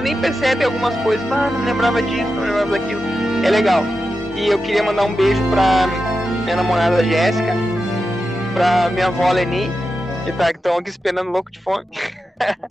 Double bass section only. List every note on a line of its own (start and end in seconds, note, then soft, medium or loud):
0.03 1.17 G1 medium
1.32 2.45 G1 medium
2.61 3.72 G1 medium
3.87 5.02 G1 medium
5.17 6.32 A1 medium
6.47 7.63 A1 medium
7.79 8.96 A#1 medium
9.12 10.39 C2 medium